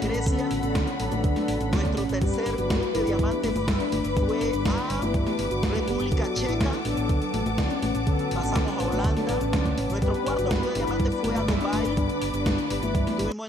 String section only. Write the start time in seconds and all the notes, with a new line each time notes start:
Already playing: A4 F#5 B5
2.22 B4 B5 D6
6.12 B4 F#5 A5
10.02 D5 B5 D6